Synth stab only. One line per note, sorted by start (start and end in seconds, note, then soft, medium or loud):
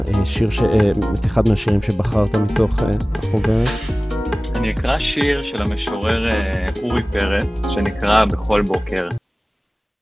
0.14 0.23 B3 medium
0.14 0.23 D#4 medium
0.14 0.23 E4 medium
0.14 0.23 G#4 medium
0.58 1.00 C4 medium
0.58 1.00 C#4 medium
0.58 1.00 F4 medium
0.58 1.00 G#4 loud
1.02 1.11 C4 medium
1.02 1.11 C#4 medium
1.02 1.11 F4 medium
1.02 1.11 A#4 medium
2.34 2.43 A#3 loud
2.34 2.43 D4 medium
2.34 2.43 F4 medium
2.34 2.43 A4 loud
2.78 2.87 A#3 loud
2.78 2.87 D4 medium
2.78 2.87 F4 medium
2.78 2.87 A4 loud
3.66 3.76 A#3 medium
3.66 3.76 D4 medium
3.66 3.76 F4 medium
3.66 3.76 A4 medium
4.11 4.53 B3 medium
4.11 4.53 D#4 medium
4.11 4.53 F#4 medium
4.11 4.53 A#4 loud
4.55 4.64 B3 medium
4.55 4.64 D#4 medium
4.55 4.64 F#4 medium
4.55 4.64 B4 loud
5.87 5.96 B3 medium
5.87 5.96 D#4 medium
5.87 5.96 E4 medium
5.87 5.96 G#4 loud
6.31 6.40 B3 loud
6.31 6.40 D#4 medium
6.31 6.40 E4 medium
6.31 6.40 G#4 loud
6.90 6.97 B3 medium
6.90 6.97 D#4 medium
6.90 6.97 E4 medium
6.90 6.97 G#4 loud
7.19 7.29 B3 medium
7.19 7.29 D#4 medium
7.19 7.29 E4 medium
7.19 7.29 G#4 medium
7.63 8.06 C4 medium
7.63 8.06 C#4 medium
7.63 8.06 F4 medium
7.63 8.06 G#4 loud
8.08 8.17 C4 medium
8.08 8.17 C#4 medium
8.08 8.17 F4 medium
8.08 8.17 A#4 medium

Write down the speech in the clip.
uh, שיר, ש... uh, את אחד מהשירים שבחרת מתוך uh, החוברת. אני אקרא שיר של המשורר uh, אורי פרץ, שנקרא בכל בוקר.